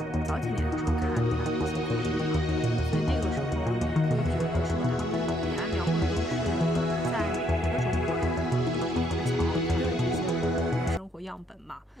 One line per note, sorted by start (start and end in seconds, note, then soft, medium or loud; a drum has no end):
0.00 0.13 D#3 medium
0.00 4.07 A#3 medium
0.00 4.07 D#4 medium
0.00 4.07 F#4 medium
0.00 10.97 F#4 medium
0.00 4.07 D#5 medium
0.00 10.97 F#5 medium
0.14 0.19 D#2 medium
0.14 closed hi-hat soft
0.14 high conga medium
0.28 0.34 D#2 medium
0.28 closed hi-hat medium
0.43 0.57 A#2 medium
0.43 closed hi-hat soft
0.58 0.67 D#2 medium
0.58 closed hi-hat medium
0.72 0.86 D#3 medium
0.72 closed hi-hat soft
0.72 high conga medium
0.87 0.93 D#2 loud
0.87 closed hi-hat medium
1.02 1.07 D#2 medium
1.02 closed hi-hat soft
1.17 1.30 A#2 medium
1.17 closed hi-hat medium
1.31 1.41 D#2 medium
1.31 closed hi-hat soft
1.31 high conga medium
1.46 1.60 D#3 medium
1.46 closed hi-hat medium
1.61 1.66 D#2 loud
1.61 closed hi-hat soft
1.61 high conga medium
1.75 1.81 D#2 medium
1.75 closed hi-hat medium
1.90 2.04 A#2 medium
1.90 closed hi-hat soft
2.05 2.14 D#2 medium
2.05 closed hi-hat medium
2.19 2.33 D#3 medium
2.19 closed hi-hat soft
2.34 2.40 D#2 loud
2.34 closed hi-hat medium
2.49 2.54 D#2 medium
2.49 closed hi-hat soft
2.49 high conga soft
2.64 2.77 A#2 medium
2.64 closed hi-hat medium
2.78 2.88 D#2 medium
2.78 closed hi-hat soft
2.93 3.07 D#3 medium
2.93 closed hi-hat medium
3.08 3.13 D#2 loud
3.08 closed hi-hat soft
3.22 3.32 D#2 medium
3.22 closed hi-hat medium
3.37 3.51 C#3 medium
3.37 closed hi-hat soft
3.52 3.61 D#2 medium
3.52 closed hi-hat medium
3.66 3.80 A#2 loud
3.66 closed hi-hat soft
3.81 3.90 D#2 loud
3.81 closed hi-hat medium
3.96 4.05 D#3 loud
3.96 closed hi-hat soft
3.96 high conga medium
4.11 4.24 B2 medium
4.11 10.97 B3 medium
4.11 10.97 E4 medium
4.11 10.97 G#4 medium
4.11 8.77 E5 medium
4.11 closed hi-hat medium
4.25 4.35 E2 medium
4.25 closed hi-hat soft
4.40 4.54 E3 medium
4.40 closed hi-hat medium
4.55 4.60 E2 loud
4.55 closed hi-hat soft
4.70 4.75 E2 medium
4.70 closed hi-hat medium
4.84 4.98 B2 medium
4.84 closed hi-hat soft
4.84 high conga soft
4.99 5.08 E2 medium
4.99 closed hi-hat medium
5.14 5.27 E3 medium
5.14 closed hi-hat soft
5.28 5.34 E2 loud
5.28 closed hi-hat medium
5.43 5.49 E2 medium
5.43 closed hi-hat soft
5.43 high conga medium
5.58 5.72 B2 medium
5.58 closed hi-hat medium
5.72 5.82 E2 medium
5.72 closed hi-hat soft
5.87 6.01 E3 medium
5.87 closed hi-hat medium
6.02 6.07 E2 loud
6.02 closed hi-hat soft
6.02 high conga soft
6.17 6.22 E2 medium
6.17 closed hi-hat medium
6.31 6.45 B2 medium
6.31 closed hi-hat soft
6.31 high conga medium
6.46 6.55 E2 medium
6.46 closed hi-hat medium
6.61 6.74 E3 medium
6.61 closed hi-hat soft
6.75 6.81 E2 loud
6.75 closed hi-hat medium
6.90 6.96 E2 medium
6.90 closed hi-hat soft
7.05 7.19 B2 medium
7.05 closed hi-hat medium
7.19 7.29 E2 medium
7.19 closed hi-hat soft
7.19 high conga soft
7.34 7.48 E3 medium
7.34 closed hi-hat medium
7.49 7.54 E2 loud
7.49 closed hi-hat soft
7.63 7.69 E2 medium
7.63 closed hi-hat medium
7.78 7.92 B2 medium
7.78 closed hi-hat soft
7.93 8.02 E2 medium
7.93 closed hi-hat medium
8.08 8.22 E3 medium
8.08 closed hi-hat soft
8.22 8.28 E2 loud
8.22 closed hi-hat medium
8.37 8.43 E2 medium
8.37 closed hi-hat soft
8.52 8.66 B2 medium
8.52 closed hi-hat medium
8.67 8.76 E2 medium
8.67 closed hi-hat soft
8.67 high conga medium
8.81 8.95 E3 medium
8.81 10.97 F#5 medium
8.81 closed hi-hat medium
8.96 9.02 E2 loud
8.96 closed hi-hat soft
9.11 9.16 E2 medium
9.11 closed hi-hat medium
9.25 9.39 B2 medium
9.25 closed hi-hat soft
9.40 9.49 E2 medium
9.40 closed hi-hat medium
9.55 9.69 E3 medium
9.55 closed hi-hat soft
9.55 high conga medium
9.70 9.75 E2 loud
9.70 closed hi-hat medium
9.84 9.90 E2 medium
9.84 closed hi-hat soft
9.99 10.13 B2 medium
9.99 closed hi-hat medium
10.14 10.23 E2 medium
10.14 closed hi-hat soft
10.14 high conga medium
10.28 10.42 E3 medium
10.28 closed hi-hat medium
10.43 10.49 E2 loud
10.43 closed hi-hat soft
10.58 10.63 E2 medium
10.58 closed hi-hat medium
10.72 10.86 B2 medium
10.72 closed hi-hat soft
10.72 high conga soft
10.87 10.96 E2 medium
10.87 closed hi-hat medium